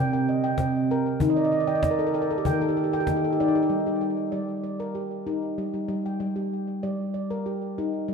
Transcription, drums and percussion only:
0.58 cajon bass, cajon slap
1.05 cajon slap
1.20 cajon bass
1.52 cajon slap
1.83 cajon bass, cajon slap
2.14 cajon slap
2.31 cajon slap
2.45 cajon bass
3.07 cajon bass, cajon slap
3.38 cajon slap
3.55 cajon slap

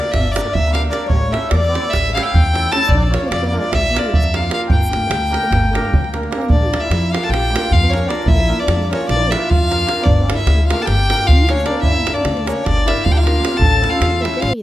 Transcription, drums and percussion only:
0.05 davul high
0.14 davul high, davul low
0.36 davul high
0.55 davul low
0.65 davul high
0.75 davul high
0.85 davul high
0.93 davul high
1.10 davul low
1.22 davul high
1.34 davul high
1.51 davul high
1.65 davul high
1.75 davul high
1.93 davul high, davul low
2.17 davul high
2.35 davul low
2.46 davul high
2.55 davul high
2.65 davul high
2.72 davul high
2.89 davul low
3.02 davul high
3.14 davul high
3.32 davul high
3.44 davul high
3.64 davul high
3.73 davul high, davul low
3.97 davul high
4.14 davul low
4.24 davul high
4.34 davul high
4.43 davul high
4.51 davul high
4.70 davul low
4.81 davul high
4.93 davul high
5.02 davul high
5.11 davul high
5.34 davul high
5.43 davul high
5.53 davul high, davul low
5.64 davul high
5.75 davul high
5.93 davul low
6.04 davul high
6.14 davul high
6.23 davul high
6.32 davul high
6.41 davul high
6.50 davul low
6.62 davul high
6.74 davul high
6.91 davul high
7.15 davul high
7.24 davul high
7.34 davul high
7.45 davul high
7.56 davul high
7.65 davul high
7.73 davul low
7.94 davul high
8.10 davul high
8.28 davul low
8.40 davul high
8.68 davul high
8.93 davul high
9.01 davul high
9.09 davul high
9.22 davul high
9.32 davul high
9.42 davul high
9.51 davul low
9.72 davul high
9.89 davul high
10.06 davul low
10.18 davul high
10.30 davul high
10.47 davul high
10.70 davul high
10.79 davul high
10.87 davul high
11.00 davul high
11.10 davul high
11.19 davul high
11.28 davul low
11.49 davul high
11.66 davul high
11.83 davul low
11.95 davul high
12.07 davul high
12.16 davul high
12.25 davul high
12.37 davul high
12.47 davul high
12.57 davul high
12.66 davul high, davul low
12.77 davul high
12.88 davul high
12.97 davul high
13.06 davul low
13.17 davul high
13.27 davul high
13.36 davul high
13.45 davul high
13.54 davul high
13.62 davul low
13.84 davul high
14.02 davul high
14.25 davul high
14.34 davul high
14.42 davul high

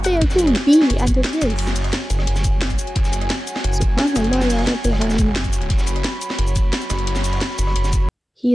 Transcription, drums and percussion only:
0.04 closed hi-hat, shaker
0.21 kick, closed hi-hat, ride
0.30 snare, shaker
0.38 closed hi-hat, ride, shaker
0.47 cross-stick, closed hi-hat
0.55 snare, closed hi-hat, ride
0.73 closed hi-hat, ride, shaker
0.82 cross-stick, snare
0.90 closed hi-hat, ride
0.99 shaker
1.07 kick, closed hi-hat, ride, shaker
1.24 snare, closed hi-hat, ride
1.33 closed hi-hat, shaker
1.41 cross-stick, snare, closed hi-hat, ride, shaker
1.50 closed hi-hat
1.59 closed hi-hat, ride
1.67 snare, ride, shaker
1.76 closed hi-hat, open hi-hat, shaker
1.84 cross-stick, closed hi-hat
1.93 snare, closed hi-hat, ride
2.02 snare
2.10 closed hi-hat, ride, shaker
2.19 cross-stick, snare
2.27 closed hi-hat, ride
2.36 snare, shaker
2.44 kick, closed hi-hat, ride, shaker
2.61 snare, closed hi-hat, ride
2.70 kick, cross-stick, closed hi-hat, shaker
2.79 closed hi-hat, ride, shaker
2.87 closed hi-hat
2.95 kick, closed hi-hat, ride
3.04 snare, shaker
3.13 closed hi-hat, ride, shaker
3.21 cross-stick, closed hi-hat
3.30 snare, closed hi-hat, ride
3.47 closed hi-hat, ride, shaker
3.56 cross-stick, snare
3.64 closed hi-hat, ride
3.73 shaker
3.81 kick, closed hi-hat, ride, shaker
3.98 snare, closed hi-hat, ride
4.07 closed hi-hat, shaker
4.16 cross-stick, snare, closed hi-hat, ride, shaker
4.24 closed hi-hat
4.33 closed hi-hat, ride
4.41 snare, ride, shaker
4.50 closed hi-hat, open hi-hat, shaker
4.59 cross-stick, closed hi-hat
4.67 snare, closed hi-hat, ride
4.75 snare
4.84 closed hi-hat, ride, shaker
4.93 cross-stick, snare
5.01 closed hi-hat, ride
5.10 snare, shaker
5.18 kick, closed hi-hat, ride, shaker
5.36 snare, closed hi-hat, ride
5.44 kick, cross-stick, closed hi-hat, shaker
5.53 closed hi-hat, ride, shaker
5.62 closed hi-hat
5.70 kick, closed hi-hat, ride
5.79 snare, shaker
5.87 closed hi-hat, ride, shaker
5.96 cross-stick, closed hi-hat
6.04 snare, closed hi-hat, ride
6.21 closed hi-hat, ride, shaker
6.30 cross-stick, snare
6.38 closed hi-hat, ride
6.47 shaker
6.56 kick, closed hi-hat, ride, shaker
6.72 snare, closed hi-hat, ride
6.81 closed hi-hat, shaker
6.89 cross-stick, snare, closed hi-hat, ride, shaker
6.99 closed hi-hat
7.07 closed hi-hat, ride
7.16 snare, ride, shaker
7.24 closed hi-hat, open hi-hat, shaker
7.33 cross-stick, closed hi-hat
7.41 snare, closed hi-hat, ride
7.50 snare
7.59 closed hi-hat, ride, shaker
7.67 cross-stick, snare
7.76 closed hi-hat, ride
7.84 snare, shaker
7.93 kick, closed hi-hat, ride, shaker

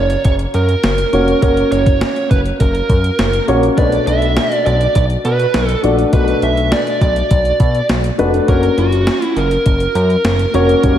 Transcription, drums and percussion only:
0.10 closed hi-hat
0.25 kick, closed hi-hat
0.39 closed hi-hat
0.54 closed hi-hat
0.69 closed hi-hat
0.83 snare, closed hi-hat
0.98 closed hi-hat
1.13 closed hi-hat
1.28 closed hi-hat
1.42 kick, closed hi-hat
1.57 closed hi-hat
1.72 closed hi-hat
1.86 kick, closed hi-hat
2.01 snare, closed hi-hat
2.16 closed hi-hat
2.31 kick, closed hi-hat
2.46 closed hi-hat
2.60 kick, closed hi-hat
2.75 closed hi-hat
2.89 kick, closed hi-hat
3.04 closed hi-hat
3.19 snare, closed hi-hat
3.33 closed hi-hat
3.48 closed hi-hat
3.63 closed hi-hat
3.78 kick, closed hi-hat
3.92 closed hi-hat
4.07 closed hi-hat
4.22 closed hi-hat
4.37 snare, closed hi-hat
4.52 closed hi-hat
4.66 closed hi-hat
4.81 closed hi-hat
4.95 kick, closed hi-hat
5.10 closed hi-hat
5.25 closed hi-hat
5.40 closed hi-hat
5.54 snare, closed hi-hat
5.69 closed hi-hat
5.84 closed hi-hat
5.99 closed hi-hat
6.13 kick, closed hi-hat
6.28 closed hi-hat
6.42 closed hi-hat
6.57 closed hi-hat
6.72 snare, closed hi-hat
6.87 closed hi-hat
7.01 kick, closed hi-hat
7.16 closed hi-hat
7.31 kick, closed hi-hat
7.45 closed hi-hat
7.60 kick, closed hi-hat
7.75 closed hi-hat
7.89 snare, closed hi-hat
8.04 closed hi-hat
8.19 closed hi-hat
8.34 closed hi-hat
8.48 kick, closed hi-hat
8.63 closed hi-hat
8.78 closed hi-hat
8.92 closed hi-hat
9.07 snare, closed hi-hat
9.22 closed hi-hat
9.37 closed hi-hat
9.51 closed hi-hat
9.66 kick, closed hi-hat
9.80 closed hi-hat
9.95 closed hi-hat
10.10 closed hi-hat
10.25 snare, closed hi-hat
10.39 closed hi-hat
10.54 closed hi-hat
10.69 closed hi-hat
10.84 kick, closed hi-hat

